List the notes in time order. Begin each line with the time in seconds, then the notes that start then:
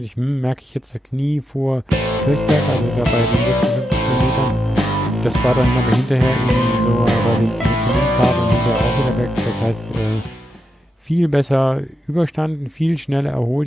1.91 A1 A2 C5, kick, open hi-hat
2.21 A1 A2
2.48 G1 G2, snare, open hi-hat
2.78 A1 A2
3.04 A1 A2 E5, kick, open hi-hat
3.33 B1 B2 D5, kick
3.62 muted overdriven electric guitar stroke, muted distorted electric guitar stroke, muted fingered electric bass stroke, snare, open hi-hat
3.80 C5
3.90 A1 A2 C5, kick
4.19 A1 A2, kick, open hi-hat
4.49 A1 A2
4.76 G1 G2, snare, open hi-hat
5.05 A1 A2
5.34 A1 A2, kick, open hi-hat
5.63 B1 B2, kick
5.92 muted overdriven electric guitar stroke, muted fingered electric bass stroke, muted distorted electric guitar stroke, snare, open hi-hat
6.21 A1 A2, kick
6.49 A1 A2 C5, kick, open hi-hat
6.78 A1 A2
7.07 G1 G2, snare, open hi-hat
7.36 A1 A2
7.60 A2 E5
7.65 A1, kick, open hi-hat
7.81 snare
7.89 B2 D5
7.94 B1, kick
8.21 F2 F3, snare, open hi-hat
8.49 A1 A2, kick
8.75 A2 C5
8.80 A1, kick, open hi-hat
9.08 A1 A2
9.36 G1 G2, snare, open hi-hat
9.65 A1 A2
9.93 A1 A2, kick, open hi-hat
10.23 B1 B2, kick
10.51 F2 F3, snare, open hi-hat
10.80 A1 A2, kick